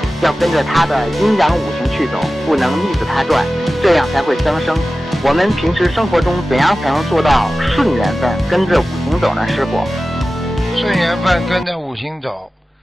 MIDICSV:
0, 0, Header, 1, 5, 480
1, 0, Start_track
1, 0, Tempo, 728155
1, 21, Time_signature, 4, 2, 24, 8
1, 7666, End_track
2, 0, Start_track
2, 0, Title_t, "Analog synth lead"
2, 0, Program_c, 0, 81
2, 497, Note_on_c, 0, 69, 88
2, 748, Note_on_c, 0, 71, 93
2, 758, Note_off_c, 0, 69, 0
2, 978, Note_off_c, 0, 71, 0
2, 982, Note_on_c, 0, 73, 116
2, 1673, Note_off_c, 0, 73, 0
2, 1704, Note_on_c, 0, 71, 116
2, 3591, Note_off_c, 0, 71, 0
2, 4587, Note_on_c, 0, 74, 93
2, 4638, Note_off_c, 0, 74, 0
2, 4723, Note_on_c, 0, 73, 103
2, 5082, Note_on_c, 0, 71, 92
2, 5092, Note_off_c, 0, 73, 0
2, 5308, Note_on_c, 0, 73, 79
2, 5318, Note_off_c, 0, 71, 0
2, 5541, Note_off_c, 0, 73, 0
2, 6246, Note_on_c, 0, 74, 106
2, 6470, Note_off_c, 0, 74, 0
2, 6470, Note_on_c, 0, 73, 106
2, 6576, Note_on_c, 0, 76, 94
2, 6586, Note_off_c, 0, 73, 0
2, 6740, Note_on_c, 0, 69, 97
2, 6750, Note_off_c, 0, 76, 0
2, 7058, Note_off_c, 0, 69, 0
2, 7072, Note_on_c, 0, 71, 88
2, 7220, Note_on_c, 0, 73, 94
2, 7230, Note_off_c, 0, 71, 0
2, 7554, Note_on_c, 0, 71, 83
2, 7564, Note_off_c, 0, 73, 0
2, 7666, Note_off_c, 0, 71, 0
2, 7666, End_track
3, 0, Start_track
3, 0, Title_t, "Overdriven electric guitar"
3, 0, Program_c, 1, 29
3, 12, Note_on_c, 1, 50, 92
3, 25, Note_on_c, 1, 54, 106
3, 30, Note_on_c, 1, 57, 92
3, 38, Note_on_c, 1, 62, 100
3, 258, Note_off_c, 1, 50, 0
3, 263, Note_off_c, 1, 54, 0
3, 266, Note_on_c, 1, 50, 85
3, 271, Note_on_c, 1, 54, 81
3, 273, Note_off_c, 1, 57, 0
3, 279, Note_off_c, 1, 62, 0
3, 281, Note_on_c, 1, 57, 91
3, 287, Note_on_c, 1, 62, 90
3, 497, Note_off_c, 1, 50, 0
3, 505, Note_on_c, 1, 50, 94
3, 511, Note_off_c, 1, 54, 0
3, 511, Note_off_c, 1, 57, 0
3, 518, Note_off_c, 1, 62, 0
3, 519, Note_on_c, 1, 54, 99
3, 519, Note_on_c, 1, 57, 94
3, 526, Note_on_c, 1, 62, 99
3, 729, Note_off_c, 1, 50, 0
3, 737, Note_on_c, 1, 50, 75
3, 739, Note_off_c, 1, 54, 0
3, 741, Note_off_c, 1, 57, 0
3, 747, Note_on_c, 1, 54, 87
3, 748, Note_off_c, 1, 62, 0
3, 749, Note_on_c, 1, 57, 84
3, 756, Note_on_c, 1, 62, 85
3, 851, Note_off_c, 1, 62, 0
3, 859, Note_on_c, 1, 62, 68
3, 861, Note_off_c, 1, 57, 0
3, 868, Note_on_c, 1, 57, 59
3, 874, Note_off_c, 1, 54, 0
3, 882, Note_on_c, 1, 54, 50
3, 1088, Note_off_c, 1, 62, 0
3, 1096, Note_on_c, 1, 62, 74
3, 1097, Note_off_c, 1, 50, 0
3, 1104, Note_off_c, 1, 57, 0
3, 1112, Note_off_c, 1, 54, 0
3, 1112, Note_on_c, 1, 57, 73
3, 1120, Note_on_c, 1, 54, 62
3, 1207, Note_off_c, 1, 54, 0
3, 1208, Note_on_c, 1, 50, 73
3, 1215, Note_on_c, 1, 54, 80
3, 1217, Note_off_c, 1, 57, 0
3, 1223, Note_off_c, 1, 62, 0
3, 1225, Note_on_c, 1, 57, 80
3, 1231, Note_on_c, 1, 62, 89
3, 1326, Note_off_c, 1, 62, 0
3, 1334, Note_on_c, 1, 62, 84
3, 1341, Note_off_c, 1, 57, 0
3, 1349, Note_on_c, 1, 57, 71
3, 1350, Note_off_c, 1, 54, 0
3, 1358, Note_on_c, 1, 54, 61
3, 1445, Note_off_c, 1, 50, 0
3, 1453, Note_on_c, 1, 50, 92
3, 1456, Note_off_c, 1, 54, 0
3, 1464, Note_on_c, 1, 54, 106
3, 1465, Note_off_c, 1, 57, 0
3, 1471, Note_off_c, 1, 62, 0
3, 1473, Note_on_c, 1, 57, 98
3, 1478, Note_on_c, 1, 62, 104
3, 1693, Note_off_c, 1, 50, 0
3, 1700, Note_off_c, 1, 54, 0
3, 1701, Note_on_c, 1, 50, 69
3, 1708, Note_on_c, 1, 54, 70
3, 1709, Note_off_c, 1, 57, 0
3, 1713, Note_off_c, 1, 62, 0
3, 1716, Note_on_c, 1, 57, 67
3, 1721, Note_on_c, 1, 62, 82
3, 1811, Note_off_c, 1, 62, 0
3, 1819, Note_on_c, 1, 62, 74
3, 1823, Note_off_c, 1, 57, 0
3, 1831, Note_on_c, 1, 57, 64
3, 1832, Note_off_c, 1, 54, 0
3, 1840, Note_on_c, 1, 54, 55
3, 1923, Note_off_c, 1, 62, 0
3, 1924, Note_off_c, 1, 50, 0
3, 1930, Note_off_c, 1, 57, 0
3, 1932, Note_on_c, 1, 52, 96
3, 1934, Note_off_c, 1, 54, 0
3, 1947, Note_on_c, 1, 56, 99
3, 1951, Note_on_c, 1, 59, 97
3, 1960, Note_on_c, 1, 64, 102
3, 2167, Note_off_c, 1, 52, 0
3, 2175, Note_on_c, 1, 52, 81
3, 2178, Note_off_c, 1, 56, 0
3, 2186, Note_on_c, 1, 56, 96
3, 2188, Note_off_c, 1, 59, 0
3, 2188, Note_off_c, 1, 64, 0
3, 2195, Note_on_c, 1, 59, 82
3, 2196, Note_on_c, 1, 64, 90
3, 2395, Note_off_c, 1, 52, 0
3, 2401, Note_off_c, 1, 56, 0
3, 2403, Note_on_c, 1, 52, 93
3, 2409, Note_on_c, 1, 56, 82
3, 2416, Note_off_c, 1, 59, 0
3, 2420, Note_off_c, 1, 64, 0
3, 2424, Note_on_c, 1, 59, 102
3, 2428, Note_on_c, 1, 64, 91
3, 2645, Note_off_c, 1, 52, 0
3, 2653, Note_on_c, 1, 52, 77
3, 2657, Note_off_c, 1, 56, 0
3, 2664, Note_off_c, 1, 59, 0
3, 2665, Note_on_c, 1, 56, 81
3, 2667, Note_off_c, 1, 64, 0
3, 2672, Note_on_c, 1, 59, 85
3, 2675, Note_on_c, 1, 64, 86
3, 2768, Note_off_c, 1, 64, 0
3, 2776, Note_on_c, 1, 64, 58
3, 2782, Note_off_c, 1, 59, 0
3, 2790, Note_on_c, 1, 59, 56
3, 2791, Note_off_c, 1, 56, 0
3, 2799, Note_on_c, 1, 56, 55
3, 3009, Note_off_c, 1, 64, 0
3, 3014, Note_off_c, 1, 52, 0
3, 3017, Note_off_c, 1, 59, 0
3, 3017, Note_on_c, 1, 64, 78
3, 3025, Note_on_c, 1, 59, 71
3, 3030, Note_off_c, 1, 56, 0
3, 3038, Note_on_c, 1, 56, 59
3, 3131, Note_on_c, 1, 52, 76
3, 3137, Note_off_c, 1, 56, 0
3, 3142, Note_off_c, 1, 59, 0
3, 3145, Note_on_c, 1, 56, 83
3, 3147, Note_off_c, 1, 64, 0
3, 3150, Note_on_c, 1, 59, 88
3, 3154, Note_on_c, 1, 64, 79
3, 3250, Note_off_c, 1, 64, 0
3, 3258, Note_on_c, 1, 64, 79
3, 3262, Note_off_c, 1, 59, 0
3, 3270, Note_on_c, 1, 59, 68
3, 3272, Note_off_c, 1, 56, 0
3, 3280, Note_on_c, 1, 56, 64
3, 3360, Note_off_c, 1, 52, 0
3, 3368, Note_on_c, 1, 52, 98
3, 3370, Note_off_c, 1, 56, 0
3, 3378, Note_on_c, 1, 56, 90
3, 3381, Note_off_c, 1, 59, 0
3, 3383, Note_off_c, 1, 64, 0
3, 3389, Note_on_c, 1, 59, 94
3, 3391, Note_on_c, 1, 64, 101
3, 3601, Note_off_c, 1, 52, 0
3, 3608, Note_off_c, 1, 56, 0
3, 3609, Note_on_c, 1, 52, 70
3, 3613, Note_off_c, 1, 59, 0
3, 3616, Note_on_c, 1, 56, 65
3, 3621, Note_off_c, 1, 64, 0
3, 3621, Note_on_c, 1, 59, 81
3, 3629, Note_on_c, 1, 64, 78
3, 3719, Note_off_c, 1, 64, 0
3, 3727, Note_on_c, 1, 64, 71
3, 3736, Note_off_c, 1, 59, 0
3, 3742, Note_off_c, 1, 56, 0
3, 3744, Note_on_c, 1, 59, 63
3, 3750, Note_on_c, 1, 56, 64
3, 3836, Note_off_c, 1, 64, 0
3, 3837, Note_off_c, 1, 52, 0
3, 3845, Note_off_c, 1, 59, 0
3, 3848, Note_off_c, 1, 56, 0
3, 3849, Note_on_c, 1, 40, 107
3, 4084, Note_off_c, 1, 40, 0
3, 4087, Note_on_c, 1, 43, 103
3, 4323, Note_off_c, 1, 43, 0
3, 4335, Note_on_c, 1, 50, 98
3, 4567, Note_off_c, 1, 50, 0
3, 4570, Note_on_c, 1, 40, 109
3, 4805, Note_off_c, 1, 40, 0
3, 4822, Note_on_c, 1, 52, 108
3, 5051, Note_off_c, 1, 52, 0
3, 5061, Note_on_c, 1, 40, 92
3, 5531, Note_off_c, 1, 40, 0
3, 5538, Note_on_c, 1, 43, 89
3, 5769, Note_off_c, 1, 43, 0
3, 5774, Note_on_c, 1, 40, 107
3, 6007, Note_off_c, 1, 40, 0
3, 6015, Note_on_c, 1, 45, 115
3, 6488, Note_off_c, 1, 45, 0
3, 6494, Note_on_c, 1, 40, 101
3, 6966, Note_on_c, 1, 46, 105
3, 6968, Note_off_c, 1, 40, 0
3, 7666, Note_off_c, 1, 46, 0
3, 7666, End_track
4, 0, Start_track
4, 0, Title_t, "Picked electric bass"
4, 0, Program_c, 2, 34
4, 21, Note_on_c, 2, 38, 100
4, 187, Note_off_c, 2, 38, 0
4, 257, Note_on_c, 2, 38, 84
4, 424, Note_off_c, 2, 38, 0
4, 497, Note_on_c, 2, 38, 99
4, 830, Note_off_c, 2, 38, 0
4, 983, Note_on_c, 2, 38, 93
4, 1147, Note_off_c, 2, 38, 0
4, 1224, Note_on_c, 2, 38, 91
4, 1388, Note_off_c, 2, 38, 0
4, 1461, Note_on_c, 2, 38, 79
4, 1626, Note_off_c, 2, 38, 0
4, 1697, Note_on_c, 2, 42, 88
4, 1863, Note_off_c, 2, 42, 0
4, 1942, Note_on_c, 2, 28, 92
4, 2106, Note_off_c, 2, 28, 0
4, 2185, Note_on_c, 2, 28, 88
4, 2348, Note_off_c, 2, 28, 0
4, 2424, Note_on_c, 2, 28, 91
4, 2753, Note_off_c, 2, 28, 0
4, 2899, Note_on_c, 2, 28, 87
4, 3064, Note_off_c, 2, 28, 0
4, 3137, Note_on_c, 2, 28, 91
4, 3302, Note_off_c, 2, 28, 0
4, 3381, Note_on_c, 2, 28, 77
4, 3545, Note_off_c, 2, 28, 0
4, 3624, Note_on_c, 2, 28, 88
4, 3787, Note_off_c, 2, 28, 0
4, 3859, Note_on_c, 2, 28, 89
4, 4080, Note_off_c, 2, 28, 0
4, 4097, Note_on_c, 2, 31, 98
4, 4319, Note_off_c, 2, 31, 0
4, 4333, Note_on_c, 2, 38, 84
4, 4557, Note_off_c, 2, 38, 0
4, 4570, Note_on_c, 2, 28, 81
4, 4795, Note_off_c, 2, 28, 0
4, 4815, Note_on_c, 2, 40, 87
4, 5038, Note_off_c, 2, 40, 0
4, 5058, Note_on_c, 2, 28, 93
4, 5510, Note_off_c, 2, 28, 0
4, 5536, Note_on_c, 2, 31, 83
4, 5759, Note_off_c, 2, 31, 0
4, 5771, Note_on_c, 2, 28, 97
4, 5996, Note_off_c, 2, 28, 0
4, 6013, Note_on_c, 2, 33, 89
4, 6468, Note_off_c, 2, 33, 0
4, 6489, Note_on_c, 2, 28, 90
4, 6946, Note_off_c, 2, 28, 0
4, 6972, Note_on_c, 2, 34, 91
4, 7666, Note_off_c, 2, 34, 0
4, 7666, End_track
5, 0, Start_track
5, 0, Title_t, "Drums"
5, 23, Note_on_c, 9, 36, 103
5, 25, Note_on_c, 9, 46, 84
5, 89, Note_off_c, 9, 36, 0
5, 91, Note_off_c, 9, 46, 0
5, 266, Note_on_c, 9, 46, 68
5, 332, Note_off_c, 9, 46, 0
5, 504, Note_on_c, 9, 46, 79
5, 511, Note_on_c, 9, 38, 119
5, 570, Note_off_c, 9, 46, 0
5, 577, Note_off_c, 9, 38, 0
5, 743, Note_on_c, 9, 46, 61
5, 809, Note_off_c, 9, 46, 0
5, 982, Note_on_c, 9, 36, 104
5, 982, Note_on_c, 9, 46, 84
5, 1048, Note_off_c, 9, 36, 0
5, 1048, Note_off_c, 9, 46, 0
5, 1222, Note_on_c, 9, 36, 83
5, 1224, Note_on_c, 9, 46, 57
5, 1288, Note_off_c, 9, 36, 0
5, 1290, Note_off_c, 9, 46, 0
5, 1463, Note_on_c, 9, 46, 78
5, 1470, Note_on_c, 9, 38, 114
5, 1529, Note_off_c, 9, 46, 0
5, 1536, Note_off_c, 9, 38, 0
5, 1701, Note_on_c, 9, 46, 63
5, 1767, Note_off_c, 9, 46, 0
5, 1937, Note_on_c, 9, 46, 76
5, 1940, Note_on_c, 9, 36, 105
5, 2003, Note_off_c, 9, 46, 0
5, 2006, Note_off_c, 9, 36, 0
5, 2177, Note_on_c, 9, 46, 57
5, 2243, Note_off_c, 9, 46, 0
5, 2417, Note_on_c, 9, 46, 78
5, 2424, Note_on_c, 9, 38, 118
5, 2483, Note_off_c, 9, 46, 0
5, 2490, Note_off_c, 9, 38, 0
5, 2661, Note_on_c, 9, 46, 50
5, 2727, Note_off_c, 9, 46, 0
5, 2894, Note_on_c, 9, 46, 74
5, 2900, Note_on_c, 9, 36, 104
5, 2960, Note_off_c, 9, 46, 0
5, 2966, Note_off_c, 9, 36, 0
5, 3135, Note_on_c, 9, 46, 53
5, 3140, Note_on_c, 9, 36, 78
5, 3201, Note_off_c, 9, 46, 0
5, 3206, Note_off_c, 9, 36, 0
5, 3374, Note_on_c, 9, 46, 70
5, 3382, Note_on_c, 9, 38, 119
5, 3440, Note_off_c, 9, 46, 0
5, 3448, Note_off_c, 9, 38, 0
5, 3621, Note_on_c, 9, 38, 61
5, 3687, Note_off_c, 9, 38, 0
5, 3736, Note_on_c, 9, 43, 95
5, 3802, Note_off_c, 9, 43, 0
5, 3856, Note_on_c, 9, 46, 71
5, 3860, Note_on_c, 9, 36, 104
5, 3922, Note_off_c, 9, 46, 0
5, 3926, Note_off_c, 9, 36, 0
5, 4100, Note_on_c, 9, 36, 91
5, 4102, Note_on_c, 9, 46, 61
5, 4166, Note_off_c, 9, 36, 0
5, 4168, Note_off_c, 9, 46, 0
5, 4340, Note_on_c, 9, 46, 75
5, 4347, Note_on_c, 9, 38, 108
5, 4406, Note_off_c, 9, 46, 0
5, 4413, Note_off_c, 9, 38, 0
5, 4582, Note_on_c, 9, 46, 58
5, 4589, Note_on_c, 9, 38, 29
5, 4648, Note_off_c, 9, 46, 0
5, 4655, Note_off_c, 9, 38, 0
5, 4817, Note_on_c, 9, 46, 81
5, 4820, Note_on_c, 9, 36, 105
5, 4883, Note_off_c, 9, 46, 0
5, 4886, Note_off_c, 9, 36, 0
5, 5059, Note_on_c, 9, 36, 79
5, 5059, Note_on_c, 9, 46, 59
5, 5124, Note_off_c, 9, 36, 0
5, 5124, Note_off_c, 9, 46, 0
5, 5300, Note_on_c, 9, 46, 83
5, 5308, Note_on_c, 9, 38, 115
5, 5366, Note_off_c, 9, 46, 0
5, 5374, Note_off_c, 9, 38, 0
5, 5533, Note_on_c, 9, 46, 56
5, 5535, Note_on_c, 9, 36, 78
5, 5599, Note_off_c, 9, 46, 0
5, 5601, Note_off_c, 9, 36, 0
5, 5768, Note_on_c, 9, 46, 79
5, 5774, Note_on_c, 9, 36, 106
5, 5834, Note_off_c, 9, 46, 0
5, 5840, Note_off_c, 9, 36, 0
5, 6011, Note_on_c, 9, 46, 55
5, 6012, Note_on_c, 9, 36, 92
5, 6077, Note_off_c, 9, 46, 0
5, 6078, Note_off_c, 9, 36, 0
5, 6251, Note_on_c, 9, 46, 75
5, 6259, Note_on_c, 9, 38, 108
5, 6317, Note_off_c, 9, 46, 0
5, 6325, Note_off_c, 9, 38, 0
5, 6497, Note_on_c, 9, 46, 46
5, 6563, Note_off_c, 9, 46, 0
5, 6731, Note_on_c, 9, 46, 76
5, 6732, Note_on_c, 9, 36, 104
5, 6797, Note_off_c, 9, 46, 0
5, 6798, Note_off_c, 9, 36, 0
5, 6972, Note_on_c, 9, 36, 79
5, 6972, Note_on_c, 9, 46, 62
5, 7038, Note_off_c, 9, 36, 0
5, 7038, Note_off_c, 9, 46, 0
5, 7209, Note_on_c, 9, 46, 81
5, 7216, Note_on_c, 9, 38, 110
5, 7275, Note_off_c, 9, 46, 0
5, 7282, Note_off_c, 9, 38, 0
5, 7449, Note_on_c, 9, 46, 58
5, 7452, Note_on_c, 9, 36, 82
5, 7515, Note_off_c, 9, 46, 0
5, 7518, Note_off_c, 9, 36, 0
5, 7666, End_track
0, 0, End_of_file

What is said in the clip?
要跟着它的阴阳五行去走，不能逆着它转，这样才会相生。我们平时生活中怎样才能做到顺缘分，跟着五行走呢？师傅？顺缘分跟着五行走，